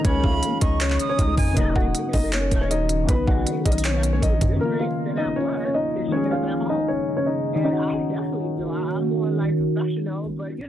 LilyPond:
<<
  \new Staff \with { instrumentName = "Flute" } { \time 4/4 \key ees \minor \tempo 4 = 158 ces'''4. des'''4 ees'''4 aes''8 | r1 | r1 | r1 |
r1 | r1 | r1 | }
  \new Staff \with { instrumentName = "Grand piano" } { \time 4/4 \key ees \minor <des' des''>8 <f' f''>4 <ees' ees''>8 <des' des''>8. <des' des''>16 <ees' ees''>4 | <ees' ees''>8 <ges' ges''>4 <ees' ees''>8 <des' des''>8. <des' des''>16 <ees' ees''>4 | <b b'>8 <fis' fis''>4 <dis' dis''>8 <cis' cis''>8. <cis' cis''>16 <dis' dis''>4 | <bes bes'>8 <f' f''>4 <ees' ees''>8 <des' des''>8. <des' des''>16 <ees' ees''>4 |
<des' des''>8 <f' f''>4 <ees' ees''>8 <des' des''>8. <des' des''>16 <ees' ees''>4 | ees'2. r4 | r1 | }
  \new Staff \with { instrumentName = "Ambient pad" } { \time 4/4 \key ees \minor << { <des' ees' aes'>1 | <bes des' ges'>1 | b1 | <f bes>1 |
<des' ees' aes'>1 | <ees bes des' ges'>1~ | <ees bes des' ges'>1 | } \\ { des1 | ees1~ | ees1 | r1 |
des1 | r1 | r1 | } >> }
  \new Staff \with { instrumentName = "Synth keys" } { \time 4/4 \key ees \minor <ees aes des' aes'>1 | <des ges bes ees'>1 | <cis fis b dis'>1 | <des f bes f'>1 |
<ees aes des' aes'>1 | <ees des' ges'>1~ | <ees des' ges'>1 | }
  \new Staff \with { instrumentName = "808-style bass" } { \clef bass \time 4/4 \key ees \minor des,8 des,8 r8 des,4 r8 des,8 f,8 | ees,,8 ees,,8 r8 ges,,4 ees,,4. | b,,8 b,,8 r8 b,,4. bes,,8 fis,8 | r1 |
r1 | r1 | r1 | }
  \new DrumStaff \with { instrumentName = "Drums" } \drummode { \time 4/4 <hh bd>8 bd8 hh8 <hh bd>8 <hc hh>16 hc16 hh8 <hh bd>8 <hho bd>8 | <hh bd>8 bd8 hh8 <hho bd>8 <hc hh>8 <hh bd>8 hh8 hh8 | <hh bd>8 bd8 \tuplet 3/2 { hh16 r16 r16 <hh bd>16 hh16 hh16 } <hc hh>8 hh8 <hh bd>8 <hh bd>8 | r4 r4 r4 r4 |
r4 r4 r4 r4 | r4 r4 r4 r4 | r4 r4 r4 r4 | }
>>